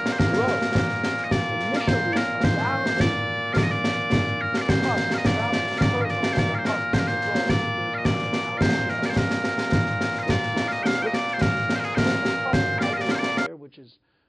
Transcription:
Already playing: A#2 A#3 A#4
0.06 snare
0.12 C5
0.19 A#4, concert bass drum, snare
0.33 snare
0.48 snare
0.62 snare
0.75 concert bass drum, snare
0.90 snare
1.04 snare
1.18 snare
1.24 D#5
1.31 D5, concert bass drum, snare
1.60 snare
1.73 F5, snare
1.80 D5
1.88 C5, concert bass drum, snare
2.13 A#4 D5, snare
2.44 C5, concert bass drum, snare
2.58 snare
2.86 snare
3.00 D5, concert bass drum, snare
3.53 F5, concert bass drum, snare
3.57 D5
3.63 D#5
3.70 D5, snare
3.84 snare
4.12 concert bass drum, snare
4.41 A#4
4.54 F5, snare
4.61 D5
4.69 C5, concert bass drum, snare
4.83 snare
4.97 snare
5.11 F5, snare
5.18 D#5
5.25 D5, concert bass drum, snare
5.39 snare
5.53 snare
5.67 snare
5.78 D5 F5, concert bass drum, snare
6.01 D#5 F5
6.09 D5, snare
6.23 snare
6.33 C5
6.37 D5, concert bass drum, snare
6.54 C5 F5
6.65 A#4, snare
6.93 C5, concert bass drum, snare
6.99 A#4
7.07 C5, snare
7.21 snare
7.35 snare
7.49 D5, concert bass drum, snare
7.94 D#5 F5
8.05 D5, concert bass drum, snare
8.19 snare
8.33 snare
8.58 F5, concert bass drum, snare
8.62 C5
8.89 A#4, snare
9.03 D5, snare
9.10 C5
9.16 A#4, concert bass drum, snare
9.30 snare
9.44 snare
9.58 snare
9.72 concert bass drum, snare
9.86 snare
10.01 snare
10.15 snare
10.19 D#5 F5
10.29 D5, concert bass drum, snare
10.43 snare
10.56 snare
10.68 F5, snare
10.72 D#5
10.83 F5 G5, snare
11.02 G5
11.06 D#5
11.13 D5, snare
11.28 snare
11.33 C5
11.41 A#4, concert bass drum, snare
11.56 snare
11.69 snare
11.75 C5
11.80 A#4, snare
11.84 G#4
11.95 A#4 C5, concert bass drum, snare
12.25 snare
12.53 C5, concert bass drum, snare
12.79 D5 F5, snare
12.93 D#5 F5
13.01 D5
13.09 F5, snare
13.15 C5
13.19 D5
13.23 snare
13.37 F5, snare

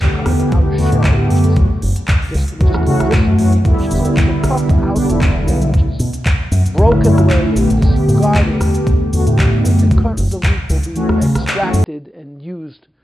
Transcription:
Already playing: D3 A3 B3 G4
0.00 kick, clap, closed hi-hat
0.26 E2, cross-stick, open hi-hat
0.40 closed hi-hat
0.52 E2, kick, closed hi-hat
0.77 E2 D3 A3 B3 F#4, open hi-hat
0.91 A2 D3 A3 B3 G4, closed hi-hat
1.04 kick, clap, closed hi-hat
1.30 F#2, open hi-hat
1.44 closed hi-hat
1.56 E3 A3 C#4 F#4, kick, closed hi-hat
1.82 F#1, open hi-hat
1.96 closed hi-hat
2.08 kick, clap, closed hi-hat
2.22 open hi-hat
2.34 C#2, open hi-hat
2.48 closed hi-hat
2.60 E3 A3 C#4 F#4, kick, closed hi-hat
2.74 E2, cross-stick
2.86 C#3 E3 A3 C#4 F#4, open hi-hat
3.00 C#2, cross-stick, closed hi-hat
3.12 A2, kick, clap, closed hi-hat
3.27 F#2
3.38 F#2 E3 A3 C#4 F#4, open hi-hat
3.52 closed hi-hat
3.64 E2 D3 G3 B3 E4, kick, closed hi-hat, cabasa
3.79 open hi-hat
3.91 E1, open hi-hat, cabasa
4.05 closed hi-hat, cabasa
4.17 kick, clap, closed hi-hat, cabasa
4.43 B1, cross-stick, open hi-hat, cabasa
4.57 closed hi-hat, cabasa
4.69 B1, kick, closed hi-hat, cabasa
4.95 B1 D3 G3 B3 D4, open hi-hat, cabasa
5.08 E1 D3 G3 B3 E4, closed hi-hat, cabasa
5.21 kick, clap, closed hi-hat, cabasa
5.47 B1, open hi-hat, cabasa
5.62 closed hi-hat, cabasa
5.74 D3 A3 C#4 E4, kick, closed hi-hat, cabasa
6.00 B2, open hi-hat, cabasa
6.13 closed hi-hat, cabasa
6.26 kick, clap, closed hi-hat, cabasa
6.51 F#2, open hi-hat, cabasa
6.66 closed hi-hat, cabasa
6.78 D3 A3 C#4 E4, kick, closed hi-hat, cabasa
6.91 A1, cross-stick
7.03 F#2 D3 A3 C#4 E4, open hi-hat, cabasa
7.18 F#2, cross-stick, closed hi-hat, cabasa
7.30 kick, clap, closed hi-hat, cabasa
7.56 A1 D3 A3 B3 G4, open hi-hat, cabasa
7.70 A1, closed hi-hat, cabasa
7.81 A1 D3 A3 B3 G4, kick, closed hi-hat, cabasa
7.96 open hi-hat
8.08 A2, open hi-hat, cabasa
8.23 closed hi-hat, cabasa
8.35 kick, clap, closed hi-hat, cabasa
8.61 E2, cross-stick, open hi-hat, cabasa
8.75 closed hi-hat, cabasa
8.87 E2, kick, closed hi-hat, cabasa
9.13 E2 D3 A3 B3 F#4, open hi-hat, cabasa
9.26 A2 D3 A3 B3 G4, closed hi-hat, cabasa
9.39 kick, clap, closed hi-hat, cabasa
9.65 F#2, open hi-hat, cabasa
9.79 closed hi-hat, cabasa
9.91 E3 A3 C#4 F#4, kick, closed hi-hat, cabasa
10.17 F#1, open hi-hat, cabasa
10.31 closed hi-hat, cabasa
10.43 kick, clap, closed hi-hat, cabasa
10.69 C#2, open hi-hat, cabasa
10.83 closed hi-hat, cabasa
10.95 E3 A3 C#4 F#4, closed hi-hat, cabasa
11.09 E2, cross-stick
11.22 C#3, open hi-hat, cabasa
11.35 C#2, cross-stick, closed hi-hat, cabasa
11.47 clap, closed hi-hat, cabasa
11.61 E3 A3 C#4 F#4
11.73 F#2, open hi-hat, cabasa

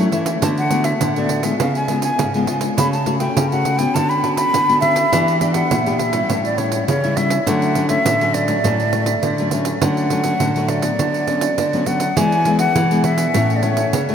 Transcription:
Already playing: E3
0.00 C#4 E4
0.12 E3 A3 C#4 E4, pandeiro
0.26 pandeiro
0.42 D3 A3 B3 F#4 A5, pandeiro
0.58 F#5, pandeiro
0.70 A3 B3 F#4, pandeiro
0.84 E5, pandeiro
1.01 A2 D3, pandeiro
1.16 A3 B3 F#4 D5, pandeiro
1.29 pandeiro
1.43 G#3 B3 F4 E5, pandeiro
1.60 C#3 F5, pandeiro
1.75 G#5, pandeiro
1.88 G#3 B3 F4, pandeiro
2.02 G#5, pandeiro
2.18 G#2 C#3, pandeiro
2.34 G#3 B3 F4, pandeiro
2.47 G#3 B3 F4, pandeiro
2.61 pandeiro
2.78 C#3 A3 C#4 F#4 B5, pandeiro
2.92 A5, pandeiro
3.06 A3 C#4 F#4, pandeiro
3.19 A3 C#4 F#4 G5, pandeiro
3.37 C#3, pandeiro
3.51 A3 C#4 F#4 F#5, pandeiro
3.65 pandeiro
3.78 B3 C#4 F#4 G5, pandeiro
3.94 D3 A5, pandeiro
4.09 B5, pandeiro
4.24 B3 C#4 F#4, pandeiro
4.35 B5, pandeiro
4.54 D3, pandeiro
4.69 B3 C#4 F#4, pandeiro
4.81 B3 C#4 F#4 E5, pandeiro
4.96 pandeiro
5.12 E3 B3 D4 G4, pandeiro
5.28 pandeiro
5.40 B3 D4 G4, pandeiro
5.53 B3 D4 G4 F#5, pandeiro
5.71 A#2, pandeiro
5.86 B3 D4 G4, pandeiro
5.99 E5, pandeiro
6.13 G3 C#4 E4, pandeiro
6.30 A2, pandeiro
6.45 D5, pandeiro
6.58 G3 C#4 E4 C#5, pandeiro
6.72 pandeiro
6.88 C#3 E3 C#5, pandeiro
7.04 G3 C#4 E4, pandeiro
7.17 G3 C#4 E4 E5, pandeiro
7.30 pandeiro
7.47 D3 F#3 A3 C#4 F#5, pandeiro
7.62 pandeiro
7.75 F#3 A3 C#4, pandeiro
7.89 F#3 A3 C#4 E5, pandeiro
8.05 A2 D3, pandeiro
8.21 F#3 A3 C#4, pandeiro
8.34 D5, pandeiro
8.48 F#3 A3 C#4, pandeiro
8.64 A2 D3 F#3 A3 C#4, pandeiro
8.80 pandeiro
8.93 F#3 A3, pandeiro
9.06 pandeiro
9.22 A2 D3, pandeiro
9.38 F#3 A3 C#4, pandeiro
9.51 F#3 A3 C#4, pandeiro
9.65 pandeiro
9.82 D3 F#3 A3 C#4 F#5, pandeiro
9.97 pandeiro
10.10 F#3 A3 C#4, pandeiro
10.24 F#3 A3 C#4, pandeiro
10.40 A2 D3, pandeiro
10.56 F#3 A3 C#4, pandeiro
10.68 D5, pandeiro
10.82 F#3 B3, pandeiro
10.99 D3, pandeiro
11.14 pandeiro
11.27 F#3 B3 C#4, pandeiro
11.41 pandeiro
11.58 D3, pandeiro
11.73 F#3 B3 C#4, pandeiro
11.86 F#3 B3 C#4 F#5, pandeiro
12.00 pandeiro
12.17 E3 G#3 B3 E4 G#5, pandeiro
12.32 pandeiro
12.45 G#3 B3 E4, pandeiro
12.59 F#5, pandeiro
12.75 B2 E3, pandeiro
12.91 G#3 B3 E4, pandeiro
13.04 E5, pandeiro
13.18 pandeiro
13.34 A2 A3 C#4 E4, pandeiro
13.50 pandeiro
13.56 D5
13.62 A3 C#4 E4 C#5, pandeiro
13.77 pandeiro
13.93 C#3 E3, pandeiro
14.09 A3 C#4 E4, pandeiro

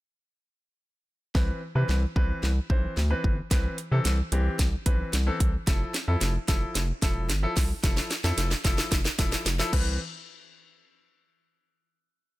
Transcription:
1.35 C2 E3 C4 B4, kick, snare
1.75 C3 E3 C4 B4
1.89 C2, snare
2.16 C2 E3 C4 B4, kick
2.43 C2, snare
2.70 B1 E3 C4 C5, kick
2.97 D2, snare
3.10 E3 C4 B4
3.24 G1, kick
3.51 C2 E3 C4 B4, kick, snare, closed hi-hat
3.78 closed hi-hat
3.91 C3 E3 C4 A4
4.05 C2, snare, closed hi-hat
4.32 C2 E3 C4 G4, closed hi-hat
4.59 C2, kick, snare, closed hi-hat
4.86 B1 E3 C4 B4, kick, closed hi-hat
5.13 C2, snare, closed hi-hat
5.27 E3 C4 A4
5.40 C2, kick, closed hi-hat
5.67 F1 F3 E4 A4, kick, snare, closed hi-hat
5.94 snare, closed hi-hat
6.08 F2 F3 E4 A4
6.21 F1, snare, closed hi-hat
6.48 F1 F3 E4 A4, kick, snare, closed hi-hat
6.75 F1, snare, closed hi-hat
7.02 E1 F3 E4 A4, kick, snare, closed hi-hat
7.29 G1, snare, closed hi-hat
7.43 F3 E4 A4
7.57 C2, kick, snare, open hi-hat
7.83 F1 F3 E4 A4, kick, snare, closed hi-hat
7.97 snare
8.11 snare, closed hi-hat
8.24 F2 F3 E4 A4, snare
8.38 F1, snare, closed hi-hat
8.51 snare
8.64 F1 F3 E4 A4, kick, snare, closed hi-hat
8.78 snare
8.92 F1, kick, snare, closed hi-hat
9.05 snare
9.18 E1 F3 E4 A4, kick, snare, closed hi-hat
9.32 snare
9.46 F1, snare, closed hi-hat
9.59 F3 E4 A4, snare
9.73 C2 E3 C4 B4, kick, crash

